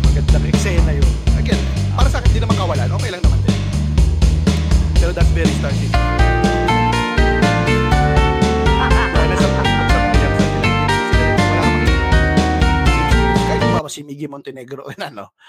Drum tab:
HH |xxxxxxxx|xxxxxxxx|xxxxxxxo|xxxxxxxx|
SD |-oo---o-|--o---o-|-oo---o-|--o---o-|
BD |oo-ooo--|oo---o--|oo-ooo--|oo---o--|

HH |xxxxxxxx|xxxxxxxx|xxxxxxxo|
SD |-oo---o-|-oo---o-|--o---o-|
BD |oo-ooo--|oo---o--|oo-ooo--|